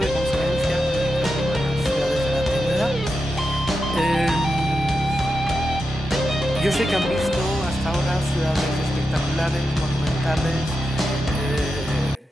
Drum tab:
CC |x-x-x-x-x-x-x-x-|x-x-x-x-x-x-x-x-|x-x-x-x-x-x-----|x-x-x-x-x-x-x-x-|
SD |--o-----o-------|--o-----o-------|--o-----o---oo--|--------o-------|
T2 |----------------|----------------|--------------o-|----------------|
FT |----------------|----------------|---------------o|----------------|
BD |o-o-o-----o-o---|o---o---o---o---|o-o-o---o-------|o---o---o---o---|

CC |x-x-x-x-x-x-x-x-|
SD |--o-----o-------|
T2 |----------------|
FT |----------------|
BD |o-o-o-----o-o---|